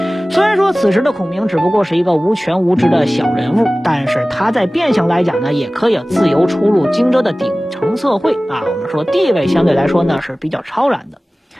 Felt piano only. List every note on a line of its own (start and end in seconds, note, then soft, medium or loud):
0.00 2.76 F#3 medium
0.00 2.78 C#4 medium
0.00 2.80 E4 medium
0.00 2.81 F#4 medium
0.00 2.83 A4 medium
2.77 6.10 B2 medium
2.77 6.11 B3 medium
2.84 6.12 C#4 medium
2.84 6.15 D#4 medium
2.91 6.16 A4 medium
6.10 9.42 F#3 medium
6.10 9.44 C#4 medium
6.16 9.46 E4 medium
6.16 9.48 G#5 medium
6.23 9.49 A4 medium
9.43 10.18 F#3 medium
9.43 10.18 C#4 medium
9.50 10.18 E4 medium
9.50 10.18 G#4 medium
9.57 10.18 A4 medium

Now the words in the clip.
虽然说此时的孔明只不过是一个无权无职的小人物，但是他在变相来讲呢，也可以自由出入荆州的顶层测绘啊。我们说地位相对来说呢是比较超然的。